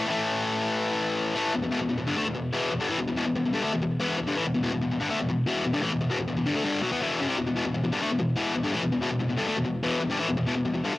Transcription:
distorted electric guitar
0.08 A2 E3 A3
1.35 A2 E3 A3
1.54 E2 B2
1.62 E2 B2
1.71 E2 B2
1.80 E2 B2
1.89 E2 B2
1.98 E2 B2
2.07 G2 D3
2.17 D3 A3
2.26 E2 B2
2.35 E2 B2
2.53 E2 B2 E3
2.71 E2 B2
2.80 G2 D3
2.89 A2 E3
2.99 E2 B2
3.08 E2 B2
3.17 E2 B2
3.27 E2 B2
3.36 E2 B2
3.46 E2 B2
3.53 G2 D3
3.64 D3 A3
3.73 E2 B2
3.82 E2 B2
4.00 E2 B2 E3
4.18 E2 B2
4.27 G2 D3
4.36 A2 E3
4.45 E2 B2
4.54 E2 B2
4.63 E2 B2
4.72 E2 B2
4.81 E2 B2
4.91 E2 B2
5.00 G2 D3
5.09 D3 A3
5.20 E2 B2
5.29 E2 B2
5.46 E2 B2 E3
5.65 E2 B2
5.73 G2 D3
5.82 A2 E3
5.92 E2 B2
6.01 E2 B2
6.10 E2 B2
6.19 E2 B2
6.28 E2 B2
6.37 E2 B2
6.46 G2 D3
6.55 D3 A3
6.64 G2 D3 G3
6.82 B2 F#3
6.92 E3 B3
7.01 E2 B2 E3
7.20 F#2 C#3
7.28 C3 G3
7.38 E2 B2
7.46 E2 B2
7.56 E2 B2
7.65 E2 B2
7.74 E2 B2
7.84 E2 B2
7.92 G2 D3
8.01 D3 A3
8.11 E2 B2
8.19 E2 B2
8.37 E2 B2 E3
8.55 E2 B2
8.64 G2 D3
8.73 A2 E3
8.83 E2 B2
8.92 E2 B2
9.01 E2 B2
9.10 E2 B2
9.19 E2 B2
9.28 E2 B2
9.36 G2 D3
9.46 D3 A3
9.56 E2 B2
9.64 E2 B2
9.83 E2 B2 E3
10.00 E2 B2
10.10 G2 D3
10.20 A2 E3
10.29 E2 B2
10.37 E2 B2
10.46 E2 B2
10.55 E2 B2
10.65 E2 B2
10.74 E2 B2
10.84 G2 D3
10.93 D3 A3

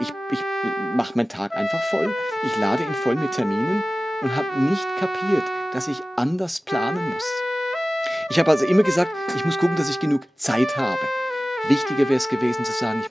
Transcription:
trumpet
Already playing: D4
0.13 G4
1.52 E5
2.06 B4
2.31 A4
2.88 G4
3.15 F#4
3.40 A4
4.23 G4
4.49 F#4
6.69 G4
6.95 A4
7.22 B4
7.74 E5
8.29 D5
8.84 C5
8.98 A4
9.13 G4
10.48 D5
10.79 C5
11.30 B4
11.58 A4
11.86 G4
12.11 A4

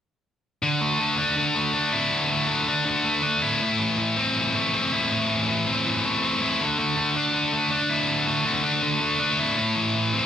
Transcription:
distorted electric guitar
0.63 D3
0.81 A3
1.00 D3
1.18 D4
1.37 D3
1.55 A3
1.74 D4
1.93 E4
2.12 D3
2.31 A3
2.49 D3
2.68 D4
2.86 D3
3.04 A3
3.23 D4
3.42 E4
3.61 A2
3.79 E3
3.98 E3
4.17 C4
4.35 E3
4.55 A3
4.73 C4
4.92 E4
5.11 A2
5.30 E3
5.48 E3
5.67 C4
5.85 E3
6.05 A3
6.23 C4
6.42 E4
6.61 D3
6.78 A3
6.97 D3
7.16 D4
7.34 D3
7.53 A3
7.71 D4
7.89 E4
8.07 D3
8.27 A3
8.46 D3
8.63 D4
8.83 D3
9.01 A3
9.20 D4
9.39 E4
9.57 A2
9.76 E3
9.95 E3
10.13 C4

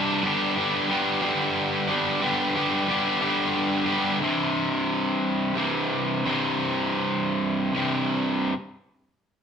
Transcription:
distorted electric guitar
Already playing: C2 G2 C3 G3 D4
0.23 G2 D3 G3 B3 D4 G4
0.56 G3 B3 D4 G4
0.88 G3 B3 D4 G4
1.22 G2 D3 G3 B3 D4 G4
1.88 G3 B3 D4 G4
2.22 G2 D3 G3 B3 D4 G4
2.56 G3 B3 D4 G4
2.88 G3 B3 D4 G4
3.21 G2 D3 G3 B3 D4 G4
3.86 G3 B3 D4 G4
4.20 C2 G2 C3
5.54 C2 G2 C3
6.25 C2 G2 C3
7.74 C2 G2 C3

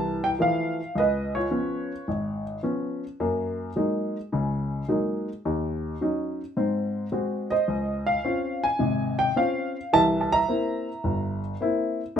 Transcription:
grand piano
Already playing: C2 E3 A5
0.24 G5
0.39 E3 F3 A3 F5
0.95 C#2 B4 D#5
1.35 F4 C#5
1.51 F3 B3 C#4
2.08 G#1
2.63 F3 B3 C#4
3.20 F#2 A#3
3.76 F#3 G#3 A#3 D#4
4.33 C#2 C#3
4.88 F#3 G#3 A#3 D#4
5.45 D#2
6.01 F#3 C#4 D#4
6.57 G#2 C4
7.12 G#3 C4 F#4
7.50 C5 D#5
7.68 C#2
8.06 F5
8.24 C4 C#4 F4
8.64 G#5
8.79 G#1 C3
9.19 G5
9.36 C4 C#4 F4 F5
9.93 C2 E3 E5 A5
10.21 A5
10.32 E5 A#5
10.48 A#3 C4 E4
11.04 G1
11.61 A#3 C4 E4

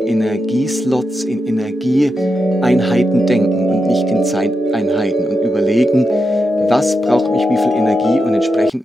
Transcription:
vibraphone
0.02 A3 A4
0.38 C#4
0.73 G#4
1.10 C#4
1.46 G#4
1.82 C#4 F#4 A4
2.17 F#3 A4 C#5
2.34 F#4 B4 D5
2.51 C#4 G#4 B4
2.69 G#4 A4 C#5
2.86 C#4
3.02 F#4
3.19 C#4 B4 D5
3.36 G#4
3.52 C#5 E5
3.67 F#4 D5 F#5
3.83 C#4 B4 D5
4.00 G#4 C#5 E5
4.15 D4 A4 D5
4.33 F#4
4.49 G#4
4.64 F#4 A4 C#5
4.82 G#4 A4 D5
4.97 F#4
5.13 G#4 A4 C#5
5.29 F#4
5.45 F#4 A4
5.62 G#4
5.78 F#4 A4 C#5
5.94 G#4 C#5 E5
6.10 G#3 B4 D#5
6.26 G#4
6.41 D#4
6.58 A#4 B4 D#5
6.74 D#4
6.91 G#4
7.06 D#4 C#5 F5
7.23 A#4 F5 G#5
7.38 D#5 F#5
7.55 G#4 F5 G#5
7.71 D#4 C#5 F5
7.88 A#4 D#5 F#5
8.04 E4 B4 E5
8.19 G#4
8.36 A#4
8.53 G#4 B4 D#5

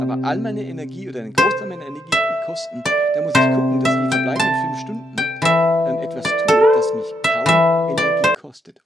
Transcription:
guzheng
Already playing: C3 C5 D5
1.38 C5
2.12 E5
2.85 D5
3.35 C3 C5
3.85 E5
4.12 G5
4.36 A5 C6
5.18 G5
5.42 E3 E5
6.25 D5
6.48 A4
6.71 C5
7.24 E5
7.46 E3 E5
7.98 D5
8.24 C5

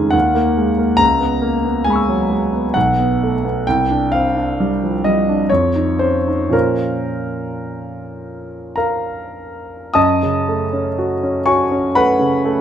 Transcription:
grand piano
Already playing: F2 C#3 D#3 G3 G#3 D#5 G#5 A#5 C6 F6
0.10 D#2 F#5
0.35 A#3
0.57 G#3
0.78 A#3
0.97 C#2 A#5
1.21 B3
1.42 A#3
1.65 B3
1.84 G#3 G#5
1.90 B5 C#6
1.96 E6
2.09 F#3
2.30 G#3
2.53 B3
2.74 B1 F#5
3.00 B3
3.23 A3
3.45 B3
3.67 C2 G5
3.90 D4
4.12 C4 F5
4.36 D4
4.60 G3
4.83 F3
5.04 G3 D#5
5.29 D4
5.50 F2 C#5
5.76 D#4
5.99 C#4 C5
6.28 D#4
6.49 A#2 F3 C#4 F4 A#4
6.54 C5
8.76 A#4 F5 A#5
9.94 F#2 D#5 A5 D#6
10.23 C#3
10.48 A3
10.73 C#4
10.98 F#4
11.23 C#4
11.46 F#4 C#5 G#5 C#6
11.71 C#4
11.95 A3 B4 F#5 B5
12.19 C#3
12.45 A3

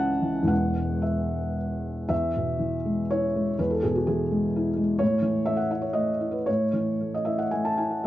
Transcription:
felt piano
Already playing: C#2 E3 C#4 E4 F#5 A5
0.22 E3
0.43 E2 E3 G#3 B3
0.47 E1 F#5
1.02 E5
2.09 E2 E5
2.36 B2
2.59 E3
2.85 G#3
3.10 E4 C#5
3.36 G#3
3.59 E2 B4
3.70 A4
3.83 B2 G#4
3.95 F#4
4.07 E3 G#4
4.31 G#3
4.56 E4
4.76 G#3
4.99 A2 C#5
5.22 E3
5.46 A3 E5
5.57 F#5
5.71 E4 E5
5.82 C#5
5.93 A3 D#5
6.20 E4
6.31 B4
6.46 A2 C#5
6.73 E3
7.00 A3
7.14 D#5
7.25 E4 E5
7.38 F#5
7.51 A3 G#5
7.65 A5
7.78 E4 G#5
7.90 F#5

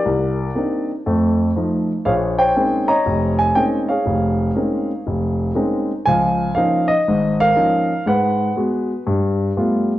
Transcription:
grand piano
Already playing: G4 A#4 D5
0.05 C2
0.55 A#3 C4 D4 D#4
1.06 F2 A3
1.56 F3 A3 D#4
2.05 A#1 G#4 C#5 F5
2.38 C5 C#5 G5
2.56 G#3 A#3 C4 C#4 D#4
2.88 C#5 D#5 A#5
3.06 F1
3.38 G#5
3.55 G#3 A#3 C4 C#4 D#4 G5
3.89 G#4 C#5 F5
4.06 F1
4.55 G#3 A#3 C4 C#4 D#4
5.07 F1
5.55 G#3 A#3 C4 C#4 D#4
6.05 C#2 F3 F5 G#5
6.55 F3 A#3 C#4 D#4 F5
6.88 D#5
7.08 G#1 G#2
7.40 A#4 F5
7.55 F3 A#3 C#4 D#4
8.06 G#2 G#3 B4 F#5
8.56 G#3 B3 F#4
9.07 G2
9.57 G3 A3 B3 F4

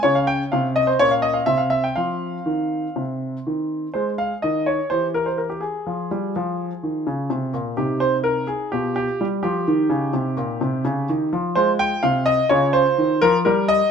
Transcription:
grand piano
0.03 C#3 C#4 C#5
0.15 F5
0.27 G5
0.52 C3 F5
0.76 D#5
0.87 C5
0.99 A#2 C#4 C#5
1.11 F5
1.22 D#5
1.34 F5
1.46 C3 C4 E5
1.58 F5
1.70 E5
1.84 G5
1.96 F3 C4 F5
2.46 D#3
2.96 C3
3.47 D#3
3.94 G#3 G#4 C5
4.18 F5
4.42 D#3 D#5
4.66 C#5
4.90 E3 G4 C5
5.14 A#4
5.26 C5
5.38 A#4
5.50 G4
5.61 G#4
5.86 F3 F4
6.11 G3
6.36 F3
6.83 D#3
7.07 C#3
7.30 C3
7.54 A#2
7.77 C3 D#4 G4
8.00 C5
8.24 A#4
8.47 G#4
8.72 B2 F4 G4
8.96 G4
9.21 G3
9.43 F3 G4
9.68 D#3 D#4
9.90 C#3
10.14 C3
10.37 A#2
10.61 C3
10.85 C#3
11.09 D#3
11.33 F3
11.55 G#3 F4 C5
11.79 G5
12.03 C3 F5
12.26 D#5
12.49 C#3 F4 C#5
12.73 C5
12.98 D#3
13.22 F3 A#4
13.45 G3 G4 A#4
13.68 D#5

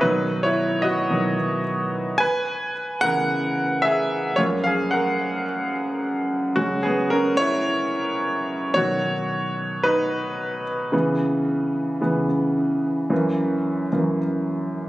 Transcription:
grand piano
0.01 B2 D#3 F#3 D#4 B4
0.43 E4 C#5
0.82 F#4 D#5
1.10 B2 D#3 F#3
2.18 B4 G#5
3.01 C#3 E3 B3 A#4 F#5
3.82 G#4 E5
4.36 F#2 F3 A#3 F4 C#5
4.64 G#4 F5
4.91 A#4 F#5
6.56 F#2 C#3 G#3 C#4 F#4
6.83 B3 G#4
7.10 C#4 A#4
7.37 E4 C#5
8.74 B2 D#3 F#3 F#4 C#5
9.83 D#4 B4
10.92 C#3 E3 B3
12.01 C#3 E3 B3
13.10 F#2 E3 A#3
13.93 F#2 E3 A#3

